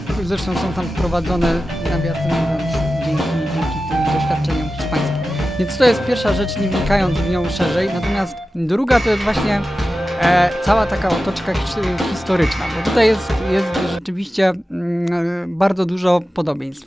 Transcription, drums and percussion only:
0.09 kick loud
0.09 open hi-hat medium
0.38 kick medium
0.38 open hi-hat soft
0.53 snare loud
0.53 open hi-hat medium
0.69 snare soft
0.82 open hi-hat medium
0.97 kick loud
0.97 open hi-hat medium
1.26 kick medium
1.26 open hi-hat soft
1.41 snare loud
1.41 open hi-hat medium
1.70 open hi-hat soft
1.85 kick loud
1.85 open hi-hat medium
2.14 open hi-hat soft
2.30 snare loud
2.30 open hi-hat medium
2.59 open hi-hat soft
2.74 kick loud
2.74 open hi-hat medium
3.03 open hi-hat soft
3.17 snare loud
3.17 open hi-hat medium
3.47 snare soft
3.47 open hi-hat soft
3.62 kick medium
3.62 open hi-hat medium
3.90 kick medium
3.90 open hi-hat soft
4.05 snare medium
4.05 open hi-hat medium
4.22 snare soft
4.35 open hi-hat soft
4.49 kick loud
4.49 open hi-hat medium
4.79 kick medium
4.79 open hi-hat soft
4.94 snare loud
4.94 open hi-hat medium
5.24 open hi-hat medium
5.39 kick medium
5.39 open hi-hat medium
5.69 open hi-hat soft
5.84 snare medium
5.84 open hi-hat medium
6.01 snare soft
6.14 open hi-hat soft
6.28 kick loud
6.28 open hi-hat medium
6.57 open hi-hat soft
6.72 snare loud
6.72 open hi-hat medium
7.01 open hi-hat soft
7.15 kick loud
7.15 open hi-hat medium
7.44 kick medium
7.44 open hi-hat soft
7.59 snare loud
7.59 open hi-hat medium
7.74 snare soft
7.88 open hi-hat soft
8.03 kick medium
8.03 crash medium
8.90 kick loud
8.90 crash loud
9.20 ride medium
9.35 snare loud
9.35 ride medium
9.64 ride medium
9.79 kick loud
9.79 ride medium
10.07 ride medium
10.23 snare loud
10.23 ride loud
10.51 ride medium
10.66 kick loud
10.66 ride medium
10.95 kick medium
10.95 ride medium
11.10 snare loud
11.10 ride medium
11.27 snare soft
11.39 ride medium
11.54 kick loud
11.54 ride medium
11.83 kick medium
11.83 ride medium
11.98 snare loud
11.98 ride loud
12.27 ride medium
12.42 kick loud
12.42 crash loud
12.70 ride medium
12.85 snare loud
12.85 ride loud
13.02 snare soft
13.14 ride medium
13.29 kick loud
13.29 ride medium
13.58 ride medium
13.74 snare loud
13.74 ride medium

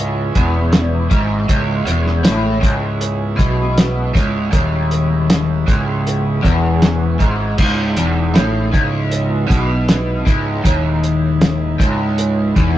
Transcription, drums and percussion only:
0.35 kick loud
0.35 closed hi-hat medium
0.73 snare loud
0.73 closed hi-hat medium
1.11 kick loud
1.11 closed hi-hat medium
1.49 kick loud
1.49 closed hi-hat medium
1.87 closed hi-hat medium
2.06 snare soft
2.25 snare loud
2.25 closed hi-hat loud
2.63 kick loud
2.63 closed hi-hat medium
3.01 closed hi-hat medium
3.39 kick loud
3.39 closed hi-hat medium
3.78 snare loud
3.78 closed hi-hat loud
4.15 kick loud
4.15 snare soft
4.15 closed hi-hat medium
4.53 kick loud
4.53 closed hi-hat medium
4.91 closed hi-hat medium
5.30 snare loud
5.30 closed hi-hat loud
5.68 kick loud
5.68 closed hi-hat medium
6.07 closed hi-hat medium
6.45 kick loud
6.45 closed hi-hat medium
6.82 snare loud
6.82 closed hi-hat medium
7.20 kick loud
7.20 closed hi-hat medium
7.58 kick loud
7.58 crash medium
7.96 closed hi-hat medium
8.35 snare loud
8.35 closed hi-hat loud
8.74 kick loud
8.74 closed hi-hat medium
9.11 closed hi-hat medium
9.50 kick loud
9.50 closed hi-hat medium
9.88 snare loud
9.88 closed hi-hat medium
10.27 kick loud
10.27 closed hi-hat medium
10.65 kick loud
10.65 closed hi-hat loud
11.03 closed hi-hat medium
11.41 snare loud
11.41 closed hi-hat loud
11.80 kick loud
11.80 closed hi-hat medium
12.18 closed hi-hat medium
12.56 kick loud
12.56 closed hi-hat medium

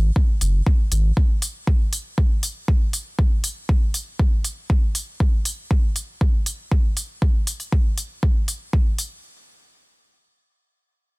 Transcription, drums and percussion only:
0.16 kick loud
0.41 open hi-hat medium
0.66 kick loud
0.92 open hi-hat medium
1.17 kick loud
1.42 open hi-hat medium
1.67 kick loud
1.93 open hi-hat medium
2.18 kick loud
2.43 open hi-hat medium
2.68 kick loud
2.93 open hi-hat medium
3.19 kick loud
3.44 open hi-hat medium
3.69 kick loud
3.94 open hi-hat medium
4.19 kick loud
4.44 open hi-hat medium
4.70 kick loud
4.95 open hi-hat medium
5.20 kick loud
5.45 open hi-hat medium
5.71 kick loud
5.96 open hi-hat medium
6.21 kick loud
6.46 open hi-hat medium
6.72 kick loud
6.97 open hi-hat medium
7.22 kick loud
7.47 open hi-hat medium
7.60 open hi-hat soft
7.72 kick medium
7.98 open hi-hat medium
8.23 kick loud
8.48 open hi-hat medium
8.73 kick medium
8.98 open hi-hat medium

